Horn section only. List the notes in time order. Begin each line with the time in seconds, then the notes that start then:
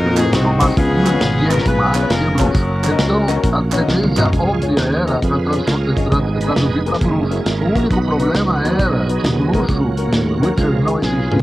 Already playing: D#4 F#4 A#4
0.18 G#4
0.33 C4 D#4 F#4
0.77 B3 F4 G#4
1.51 A#4
1.67 F4 G#4 B4
2.12 A#4
2.41 C#4 F#4 A#4
11.03 C#4 F4 G#4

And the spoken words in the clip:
Uhum. É o masculino de Wiedźma, que é bruxa. Então, a tendência óbvia era para traduzir para bruxo. O único problema era que bruxo, eh, Witcher não existe em